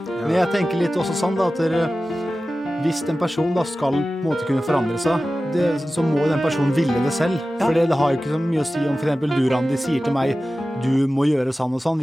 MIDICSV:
0, 0, Header, 1, 3, 480
1, 0, Start_track
1, 0, Key_signature, -2, "major"
1, 0, Tempo, 368777
1, 1524, Time_signature, 4, 2, 24, 8
1, 14272, End_track
2, 0, Start_track
2, 0, Title_t, "Grand piano"
2, 0, Program_c, 0, 0
2, 80, Note_on_c, 0, 58, 74
2, 87, Note_on_c, 0, 70, 69
2, 90, Note_on_c, 0, 74, 63
2, 475, Note_off_c, 0, 58, 0
2, 480, Note_off_c, 0, 70, 0
2, 482, Note_off_c, 0, 74, 0
2, 570, Note_on_c, 0, 55, 85
2, 571, Note_on_c, 0, 67, 84
2, 581, Note_on_c, 0, 79, 81
2, 764, Note_off_c, 0, 55, 0
2, 765, Note_off_c, 0, 67, 0
2, 771, Note_off_c, 0, 79, 0
2, 806, Note_on_c, 0, 58, 84
2, 807, Note_on_c, 0, 70, 77
2, 817, Note_on_c, 0, 74, 84
2, 1199, Note_off_c, 0, 58, 0
2, 1199, Note_off_c, 0, 70, 0
2, 1205, Note_off_c, 0, 74, 0
2, 1289, Note_on_c, 0, 55, 97
2, 1290, Note_on_c, 0, 67, 94
2, 1296, Note_on_c, 0, 79, 93
2, 1680, Note_off_c, 0, 55, 0
2, 1680, Note_off_c, 0, 67, 0
2, 1684, Note_off_c, 0, 79, 0
2, 1767, Note_on_c, 0, 70, 73
2, 1769, Note_on_c, 0, 58, 81
2, 1769, Note_on_c, 0, 72, 74
2, 2159, Note_off_c, 0, 70, 0
2, 2160, Note_off_c, 0, 58, 0
2, 2160, Note_off_c, 0, 72, 0
2, 2246, Note_on_c, 0, 53, 87
2, 2246, Note_on_c, 0, 65, 93
2, 2251, Note_on_c, 0, 77, 101
2, 2638, Note_off_c, 0, 53, 0
2, 2638, Note_off_c, 0, 65, 0
2, 2641, Note_off_c, 0, 77, 0
2, 2725, Note_on_c, 0, 53, 84
2, 2732, Note_on_c, 0, 65, 83
2, 2734, Note_on_c, 0, 77, 93
2, 2921, Note_off_c, 0, 53, 0
2, 2925, Note_off_c, 0, 65, 0
2, 2926, Note_off_c, 0, 77, 0
2, 2962, Note_on_c, 0, 57, 73
2, 2967, Note_on_c, 0, 69, 75
2, 2972, Note_on_c, 0, 72, 73
2, 3356, Note_off_c, 0, 57, 0
2, 3358, Note_off_c, 0, 69, 0
2, 3361, Note_off_c, 0, 72, 0
2, 3451, Note_on_c, 0, 53, 76
2, 3455, Note_on_c, 0, 65, 78
2, 3460, Note_on_c, 0, 77, 84
2, 3840, Note_off_c, 0, 53, 0
2, 3843, Note_off_c, 0, 65, 0
2, 3846, Note_off_c, 0, 77, 0
2, 3917, Note_on_c, 0, 58, 68
2, 3924, Note_on_c, 0, 69, 62
2, 3928, Note_on_c, 0, 70, 68
2, 4312, Note_off_c, 0, 58, 0
2, 4316, Note_off_c, 0, 69, 0
2, 4318, Note_off_c, 0, 70, 0
2, 4385, Note_on_c, 0, 53, 91
2, 4395, Note_on_c, 0, 65, 94
2, 4398, Note_on_c, 0, 77, 85
2, 4588, Note_off_c, 0, 53, 0
2, 4594, Note_off_c, 0, 65, 0
2, 4596, Note_off_c, 0, 77, 0
2, 4639, Note_on_c, 0, 58, 88
2, 4640, Note_on_c, 0, 69, 74
2, 4643, Note_on_c, 0, 70, 84
2, 5033, Note_off_c, 0, 58, 0
2, 5033, Note_off_c, 0, 69, 0
2, 5035, Note_off_c, 0, 70, 0
2, 5108, Note_on_c, 0, 54, 101
2, 5110, Note_on_c, 0, 66, 90
2, 5113, Note_on_c, 0, 78, 100
2, 5506, Note_off_c, 0, 54, 0
2, 5507, Note_off_c, 0, 66, 0
2, 5509, Note_off_c, 0, 78, 0
2, 5600, Note_on_c, 0, 59, 81
2, 5601, Note_on_c, 0, 71, 80
2, 5603, Note_on_c, 0, 75, 73
2, 5993, Note_off_c, 0, 59, 0
2, 5994, Note_off_c, 0, 71, 0
2, 5995, Note_off_c, 0, 75, 0
2, 6083, Note_on_c, 0, 53, 99
2, 6089, Note_on_c, 0, 65, 96
2, 6089, Note_on_c, 0, 77, 96
2, 6475, Note_off_c, 0, 53, 0
2, 6478, Note_off_c, 0, 77, 0
2, 6479, Note_off_c, 0, 65, 0
2, 6561, Note_on_c, 0, 53, 95
2, 6563, Note_on_c, 0, 65, 98
2, 6566, Note_on_c, 0, 77, 100
2, 6757, Note_off_c, 0, 53, 0
2, 6758, Note_off_c, 0, 65, 0
2, 6759, Note_off_c, 0, 77, 0
2, 6809, Note_on_c, 0, 56, 85
2, 6813, Note_on_c, 0, 68, 84
2, 6816, Note_on_c, 0, 71, 80
2, 7198, Note_off_c, 0, 56, 0
2, 7201, Note_off_c, 0, 68, 0
2, 7202, Note_off_c, 0, 71, 0
2, 7274, Note_on_c, 0, 51, 83
2, 7275, Note_on_c, 0, 63, 78
2, 7276, Note_on_c, 0, 75, 86
2, 7669, Note_off_c, 0, 51, 0
2, 7669, Note_off_c, 0, 63, 0
2, 7670, Note_off_c, 0, 75, 0
2, 7758, Note_on_c, 0, 55, 73
2, 7769, Note_on_c, 0, 67, 68
2, 7771, Note_on_c, 0, 70, 71
2, 8151, Note_off_c, 0, 55, 0
2, 8158, Note_off_c, 0, 67, 0
2, 8159, Note_off_c, 0, 70, 0
2, 8239, Note_on_c, 0, 51, 85
2, 8240, Note_on_c, 0, 63, 90
2, 8244, Note_on_c, 0, 75, 86
2, 8435, Note_off_c, 0, 51, 0
2, 8436, Note_off_c, 0, 63, 0
2, 8438, Note_off_c, 0, 75, 0
2, 8478, Note_on_c, 0, 55, 86
2, 8483, Note_on_c, 0, 67, 88
2, 8484, Note_on_c, 0, 70, 80
2, 8871, Note_off_c, 0, 55, 0
2, 8874, Note_off_c, 0, 67, 0
2, 8875, Note_off_c, 0, 70, 0
2, 8962, Note_on_c, 0, 55, 105
2, 8962, Note_on_c, 0, 67, 103
2, 8964, Note_on_c, 0, 79, 100
2, 9353, Note_off_c, 0, 55, 0
2, 9353, Note_off_c, 0, 67, 0
2, 9355, Note_off_c, 0, 79, 0
2, 9446, Note_on_c, 0, 58, 89
2, 9446, Note_on_c, 0, 72, 73
2, 9448, Note_on_c, 0, 70, 84
2, 9836, Note_off_c, 0, 58, 0
2, 9836, Note_off_c, 0, 72, 0
2, 9837, Note_off_c, 0, 70, 0
2, 9927, Note_on_c, 0, 53, 94
2, 9933, Note_on_c, 0, 65, 100
2, 9935, Note_on_c, 0, 77, 102
2, 10316, Note_off_c, 0, 53, 0
2, 10320, Note_off_c, 0, 65, 0
2, 10321, Note_off_c, 0, 77, 0
2, 10403, Note_on_c, 0, 53, 103
2, 10405, Note_on_c, 0, 65, 101
2, 10410, Note_on_c, 0, 77, 99
2, 10597, Note_off_c, 0, 53, 0
2, 10598, Note_off_c, 0, 65, 0
2, 10602, Note_off_c, 0, 77, 0
2, 10639, Note_on_c, 0, 57, 75
2, 10643, Note_on_c, 0, 69, 72
2, 10653, Note_on_c, 0, 72, 78
2, 11032, Note_off_c, 0, 57, 0
2, 11035, Note_off_c, 0, 69, 0
2, 11040, Note_off_c, 0, 72, 0
2, 11137, Note_on_c, 0, 53, 72
2, 11140, Note_on_c, 0, 65, 71
2, 11145, Note_on_c, 0, 77, 80
2, 11523, Note_off_c, 0, 53, 0
2, 11525, Note_off_c, 0, 65, 0
2, 11528, Note_off_c, 0, 77, 0
2, 11595, Note_on_c, 0, 57, 60
2, 11602, Note_on_c, 0, 69, 61
2, 11605, Note_on_c, 0, 81, 57
2, 11991, Note_off_c, 0, 57, 0
2, 11995, Note_off_c, 0, 69, 0
2, 11997, Note_off_c, 0, 81, 0
2, 12082, Note_on_c, 0, 65, 60
2, 12091, Note_on_c, 0, 77, 70
2, 12093, Note_on_c, 0, 89, 66
2, 12278, Note_off_c, 0, 65, 0
2, 12283, Note_off_c, 0, 77, 0
2, 12284, Note_off_c, 0, 89, 0
2, 12330, Note_on_c, 0, 58, 75
2, 12335, Note_on_c, 0, 70, 73
2, 12343, Note_on_c, 0, 82, 69
2, 12720, Note_off_c, 0, 58, 0
2, 12723, Note_off_c, 0, 70, 0
2, 12728, Note_off_c, 0, 82, 0
2, 12798, Note_on_c, 0, 65, 75
2, 12808, Note_on_c, 0, 89, 76
2, 12811, Note_on_c, 0, 77, 70
2, 12996, Note_off_c, 0, 65, 0
2, 13002, Note_off_c, 0, 89, 0
2, 13004, Note_off_c, 0, 77, 0
2, 13049, Note_on_c, 0, 58, 67
2, 13051, Note_on_c, 0, 70, 62
2, 13055, Note_on_c, 0, 82, 63
2, 13243, Note_off_c, 0, 58, 0
2, 13244, Note_off_c, 0, 70, 0
2, 13246, Note_off_c, 0, 82, 0
2, 13292, Note_on_c, 0, 53, 83
2, 13295, Note_on_c, 0, 65, 78
2, 13301, Note_on_c, 0, 77, 71
2, 13682, Note_off_c, 0, 53, 0
2, 13684, Note_off_c, 0, 65, 0
2, 13687, Note_off_c, 0, 77, 0
2, 13766, Note_on_c, 0, 56, 79
2, 13771, Note_on_c, 0, 68, 70
2, 13774, Note_on_c, 0, 80, 75
2, 14159, Note_off_c, 0, 56, 0
2, 14162, Note_off_c, 0, 68, 0
2, 14164, Note_off_c, 0, 80, 0
2, 14272, End_track
3, 0, Start_track
3, 0, Title_t, "Tenor saxophone"
3, 0, Program_c, 1, 66
3, 97, Note_on_c, 1, 65, 91
3, 312, Note_off_c, 1, 65, 0
3, 320, Note_on_c, 1, 69, 94
3, 568, Note_on_c, 1, 70, 105
3, 588, Note_off_c, 1, 69, 0
3, 789, Note_off_c, 1, 70, 0
3, 797, Note_on_c, 1, 67, 103
3, 1051, Note_on_c, 1, 62, 97
3, 1071, Note_off_c, 1, 67, 0
3, 1282, Note_off_c, 1, 62, 0
3, 1290, Note_on_c, 1, 58, 80
3, 1531, Note_on_c, 1, 57, 86
3, 1550, Note_off_c, 1, 58, 0
3, 1758, Note_off_c, 1, 57, 0
3, 1765, Note_on_c, 1, 58, 76
3, 2002, Note_on_c, 1, 60, 84
3, 2021, Note_off_c, 1, 58, 0
3, 2252, Note_on_c, 1, 58, 92
3, 2271, Note_off_c, 1, 60, 0
3, 2508, Note_on_c, 1, 57, 85
3, 2528, Note_off_c, 1, 58, 0
3, 3215, Note_off_c, 1, 57, 0
3, 3227, Note_on_c, 1, 62, 92
3, 4361, Note_off_c, 1, 62, 0
3, 5612, Note_on_c, 1, 70, 97
3, 5862, Note_on_c, 1, 68, 84
3, 5881, Note_off_c, 1, 70, 0
3, 6090, Note_off_c, 1, 68, 0
3, 6104, Note_on_c, 1, 66, 108
3, 6325, Note_on_c, 1, 65, 93
3, 6344, Note_off_c, 1, 66, 0
3, 6557, Note_off_c, 1, 65, 0
3, 6565, Note_on_c, 1, 63, 104
3, 6803, Note_on_c, 1, 61, 99
3, 6823, Note_off_c, 1, 63, 0
3, 7038, Note_on_c, 1, 60, 89
3, 7058, Note_off_c, 1, 61, 0
3, 7292, Note_on_c, 1, 62, 99
3, 7311, Note_off_c, 1, 60, 0
3, 7525, Note_off_c, 1, 62, 0
3, 7535, Note_on_c, 1, 53, 50
3, 7743, Note_off_c, 1, 53, 0
3, 7766, Note_on_c, 1, 58, 87
3, 8002, Note_off_c, 1, 58, 0
3, 8018, Note_on_c, 1, 62, 104
3, 8255, Note_on_c, 1, 63, 121
3, 8275, Note_off_c, 1, 62, 0
3, 8486, Note_on_c, 1, 62, 106
3, 8506, Note_off_c, 1, 63, 0
3, 8722, Note_on_c, 1, 60, 97
3, 8741, Note_off_c, 1, 62, 0
3, 8953, Note_off_c, 1, 60, 0
3, 8961, Note_on_c, 1, 59, 95
3, 9214, Note_on_c, 1, 58, 86
3, 9233, Note_off_c, 1, 59, 0
3, 10165, Note_off_c, 1, 58, 0
3, 11377, Note_on_c, 1, 63, 88
3, 11815, Note_off_c, 1, 63, 0
3, 12112, Note_on_c, 1, 65, 104
3, 12213, Note_off_c, 1, 65, 0
3, 12363, Note_on_c, 1, 60, 108
3, 12837, Note_on_c, 1, 58, 92
3, 12856, Note_off_c, 1, 60, 0
3, 13059, Note_off_c, 1, 58, 0
3, 13066, Note_on_c, 1, 58, 89
3, 13168, Note_off_c, 1, 58, 0
3, 13309, Note_on_c, 1, 56, 78
3, 13520, Note_off_c, 1, 56, 0
3, 13559, Note_on_c, 1, 58, 77
3, 14272, Note_off_c, 1, 58, 0
3, 14272, End_track
0, 0, End_of_file